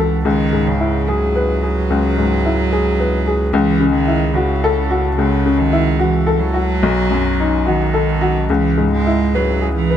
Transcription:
0.00 0.21 C#2 medium
0.00 3.53 C#2 medium
0.00 0.28 C#3 medium
0.00 0.25 E3 medium
0.00 0.27 F#4 medium
0.00 0.27 A4 medium
0.25 1.85 C#2 medium
0.25 0.68 D#3 medium
0.53 0.96 G#2 medium
0.67 1.08 C#3 medium
0.80 1.24 E4 medium
1.07 3.54 F#3 medium
1.07 1.51 G#4 medium
1.36 1.79 B4 medium
1.64 2.07 G#4 medium
1.90 3.49 C#2 medium
2.17 2.61 G#2 medium
2.46 2.88 E4 medium
2.73 3.15 G#4 medium
3.00 3.43 B4 medium
3.28 3.54 G#4 medium
3.53 6.84 C#2 medium
3.53 5.14 C#2 medium
3.53 3.93 E3 medium
3.80 4.24 C#3 medium
3.93 4.35 D#3 medium
4.08 4.51 E4 medium
4.34 5.16 C#3 medium
4.34 4.79 F#4 medium
4.64 5.07 A4 medium
4.90 5.34 F#4 medium
5.17 6.79 C#2 medium
5.17 5.59 C#3 medium
5.46 5.89 C#3 medium
5.57 6.01 D#3 loud
5.73 6.16 E4 medium
6.00 6.42 E3 medium
6.00 6.43 F#4 medium
6.27 6.71 A4 medium
6.40 7.68 F#3 medium
6.54 6.82 F#4 medium
6.82 8.51 B1 medium
6.82 8.45 B1 medium
7.11 7.55 F#2 medium
7.40 7.83 D#4 medium
7.67 8.50 D#3 medium
7.67 8.10 F#4 medium
7.94 8.38 A4 medium
8.21 8.49 F#4 medium
8.49 9.96 C#2 medium
8.49 8.91 E3 medium
8.78 9.23 G#2 medium
8.92 9.36 G#3 medium
9.07 9.51 E4 medium
9.34 9.75 F#3 medium
9.34 9.79 B4 medium
9.61 9.96 G#4 medium
9.76 9.96 E3 medium
9.90 9.96 B4 medium

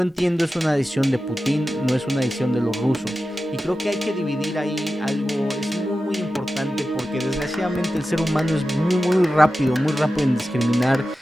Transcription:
0.18 11.14 G#3 medium
0.18 11.14 D#4 medium
0.18 6.98 A#4 medium
0.18 7.02 D#5 medium
0.18 kick loud
0.18 closed hi-hat medium
0.40 closed hi-hat medium
0.52 closed hi-hat soft
0.61 closed hi-hat medium
1.03 closed hi-hat medium
1.37 closed hi-hat soft
1.46 closed hi-hat medium
1.67 closed hi-hat soft
1.89 closed hi-hat medium
2.10 closed hi-hat medium
2.22 closed hi-hat soft
2.31 closed hi-hat medium
2.74 closed hi-hat medium
2.95 kick medium
3.07 closed hi-hat soft
3.16 closed hi-hat medium
3.37 closed hi-hat soft
3.59 kick loud
3.59 closed hi-hat medium
3.80 closed hi-hat soft
3.92 closed hi-hat soft
4.01 closed hi-hat medium
4.44 closed hi-hat medium
4.78 closed hi-hat soft
4.87 closed hi-hat medium
5.08 closed hi-hat medium
5.29 closed hi-hat medium
5.50 closed hi-hat soft
5.63 closed hi-hat soft
5.72 closed hi-hat medium
6.14 closed hi-hat medium
6.35 kick medium
6.48 closed hi-hat soft
6.57 closed hi-hat medium
6.78 closed hi-hat soft
6.99 11.14 B4 medium
6.99 11.14 C#5 medium
6.99 kick loud
6.99 closed hi-hat medium
7.20 closed hi-hat soft
7.33 closed hi-hat soft
7.42 finger snap medium
7.42 closed hi-hat medium
7.54 finger snap soft
7.75 high conga medium
7.84 closed hi-hat medium
7.97 high conga medium
8.18 closed hi-hat soft
8.27 closed hi-hat medium
8.39 finger snap soft
8.48 closed hi-hat soft
8.69 closed hi-hat medium
8.91 closed hi-hat soft
9.03 closed hi-hat soft
9.12 finger snap medium
9.12 closed hi-hat medium
9.24 finger snap soft
9.45 high conga medium
9.55 closed hi-hat medium
9.67 high conga medium
9.76 finger snap medium
9.76 kick medium
9.88 closed hi-hat soft
9.97 closed hi-hat medium
10.19 closed hi-hat soft
10.40 kick loud
10.40 closed hi-hat medium
10.61 closed hi-hat soft
10.73 closed hi-hat soft
10.82 finger snap medium
10.82 closed hi-hat medium
10.95 finger snap medium

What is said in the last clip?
entiendo es una decisión de Putin, no es una decisión de los rusos. Y creo que hay que dividir ahí algo, es muy muy importante porque desgraciadamente el ser humano es muy, rápido, muy rápido en discriminar